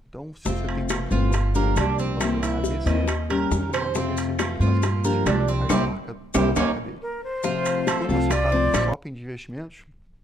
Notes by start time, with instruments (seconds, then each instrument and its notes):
0.45 upright bass F1, steel-string acoustic guitar C3 A3 C4 F4, cuban tres C4, high bongo, maracas
0.69 high timbale
0.88 steel-string acoustic guitar E3 A3 C4 F4, high bongo, high timbale, claves, maracas
1.10 upright bass G1, steel-string acoustic guitar E3 A3 C4 F4, cuban tres F4, maracas
1.32 muted steel-string acoustic guitar stroke, high bongo, high timbale, maracas
1.54 steel-string acoustic guitar F3 A#3 D4 G4, cuban tres A#3, maracas
1.76 upright bass C2, steel-string acoustic guitar F3 A#3 D4 G4, cuban tres D4, high bongo, low bongo, high timbale, claves, maracas
1.99 cuban tres C4, maracas
2.20 steel-string acoustic guitar C3 E3 A#3 C4 E4, high bongo, high timbale, claves, maracas
2.43 cuban tres E4, high bongo, high timbale, maracas
2.64 steel-string acoustic guitar E3 A#3 C4 E4, high bongo, maracas
2.86 upright bass D#2, steel-string acoustic guitar E3 A#3 C4 E4, cuban tres D#5, high bongo, high timbale, maracas
3.08 muted steel-string acoustic guitar stroke, high bongo, high timbale, claves, maracas
3.30 steel-string acoustic guitar G3 C#4 G4, cuban tres A#4, high timbale
3.51 upright bass F2, steel-string acoustic guitar D#3 G3 C#4 G4, high bongo, low bongo, maracas
3.73 cuban tres C5, high bongo, high timbale, claves, maracas
3.94 steel-string acoustic guitar C3 A3 C4 F4, cuban tres C4, high bongo, maracas
4.17 high timbale, maracas
4.39 steel-string acoustic guitar E3 A3 C4 F4, high bongo, high timbale, claves, maracas
4.60 upright bass G2, steel-string acoustic guitar E3 A3 C4 F4, cuban tres F4, maracas
4.82 muted steel-string acoustic guitar stroke, high bongo, high timbale, maracas
5.04 steel-string acoustic guitar F3 A#3 D4 G4, cuban tres A#3, maracas
5.26 upright bass C2, steel-string acoustic guitar F3 D4 G4, cuban tres D4, high bongo, low bongo, high timbale, low timbale, claves, maracas
5.48 cuban tres C4, maracas
5.69 upright bass C2, steel-string acoustic guitar G3 A#3 C4, cuban tres C4 E4 G4, low bongo, high timbale, claves, maracas
6.34 upright bass C2, steel-string acoustic guitar G3 A#3 C4, cuban tres C4 E4 G4, low bongo, high timbale, claves, maracas
6.56 upright bass D#2, steel-string acoustic guitar A#3 C#4 D#4, cuban tres C#4 D#4 G4, low bongo, high timbale, claves, maracas
7.02 flute A#4
7.24 flute C5
7.43 steel-string acoustic guitar C3 F3 A3 C4 F4, cuban tres F4, high bongo, maracas
7.65 high timbale, maracas
7.86 steel-string acoustic guitar F3 A3 C4 F4, cuban tres A4, high bongo, high timbale, claves, maracas
8.08 upright bass C2, steel-string acoustic guitar F3 A3 C4 F4, flute F5, maracas
8.30 cuban tres F4, flute D5, muted steel-string acoustic guitar stroke, high bongo, high timbale, maracas
8.52 steel-string acoustic guitar F3 A3 C4 F4, cuban tres C5
8.74 upright bass A#1, steel-string acoustic guitar F3 A3 C4 F4, high bongo, low bongo, high timbale, claves, maracas